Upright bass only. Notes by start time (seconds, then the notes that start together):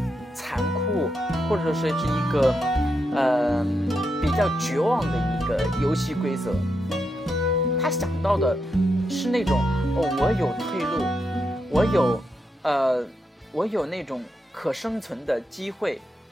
0.55 F#2
1.29 E2
2.03 B1
2.75 D2
3.48 F#2
4.22 E2
4.99 B1
5.38 A1
5.57 B1
5.77 B1
6.53 F#2
7.26 E2
8.00 F2
8.73 F#2
9.46 C2
10.20 B1
10.96 F#2
11.74 B1